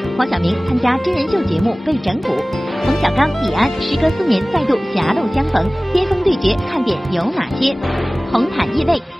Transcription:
Already playing: G3 C4 F4 G4 C5
0.02 G3 C4 E4 F4 A4, high conga
0.19 A4
0.36 F2
0.51 muted conga
0.68 high conga
0.80 A#4
0.96 C5
1.13 low conga
1.27 G3 C4 E4 F4 A4, muted fingered electric bass stroke
1.31 A4
1.45 G2
1.59 low conga
1.92 high conga
2.08 high conga
2.23 C5, muted conga
2.39 muted conga
2.52 G3 C4 E4 F4 A4 A5, high conga
2.72 D5
2.83 G1 G3 A#3 D4 F4 A4 A5, muted conga
3.01 muted conga
3.15 G4 G5, high conga
3.34 E5
3.46 F4 A4 F5, muted conga
3.63 low conga
3.76 G3 A#3 D4 F4 G4, muted fingered electric bass stroke
3.93 F1 A#4
4.09 muted conga, low conga
4.41 high conga
4.56 C5, high conga
4.71 G4 G5
5.00 G3 A#3 D4 F4 A4 A5, high conga
5.20 A4
5.34 F1, muted conga
5.49 muted conga
5.65 high conga
5.82 G4
5.95 muted conga
6.12 muted conga, low conga
6.22 G3 E4
6.27 C4 D4 F4 A4, muted fingered electric bass stroke
6.43 G1
6.58 muted conga, low conga
6.74 muted conga
6.90 high conga
7.05 high conga
7.21 muted conga
7.50 G3 C4 D4 F4 A4, high conga
7.81 F1 G3 C4 E4 F4 A4 D6
7.98 muted conga
8.15 E4, high conga
8.28 G3 C4 E4 F4 A4, muted fingered electric bass stroke
8.32 F4
8.48 G4
8.61 muted fingered electric bass stroke, muted conga, low conga
8.75 E1 G3 C4 F4 G4 A4

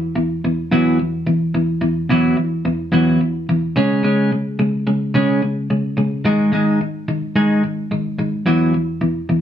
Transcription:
Already playing: E2 E3
0.16 E2 E3
0.44 E2 E3
0.72 E2 E3 F#3
0.99 E2 E3
1.27 E2 E3
1.54 E2 E3
1.81 E2 E3
2.09 E2 E3 F#3
2.37 E2 E3
2.65 E2 E3
2.92 E2 E3 F#3
3.21 E2 E3
3.49 E2 E3
3.76 C#3 G#3 C#4
4.03 C#3 G#3 C#4
4.32 C#3 G#3
4.59 C#3 G#3
4.87 C#3 G#3
5.14 C#3 G#3 C#4
5.42 C#3 G#3
5.70 C#3 G#3
5.97 C#3 G#3
6.25 G#2 D#3 G#3
6.52 G#2 D#3 G#3
6.81 G#2 D#3
7.08 G#2 D#3
7.36 G#2 D#3 G#3
7.63 G#2 D#3
7.91 G#2 D#3
8.19 G#2 D#3
8.46 E2 E3 F#3
8.74 E2 E3
9.01 E2 E3
9.29 E2 E3

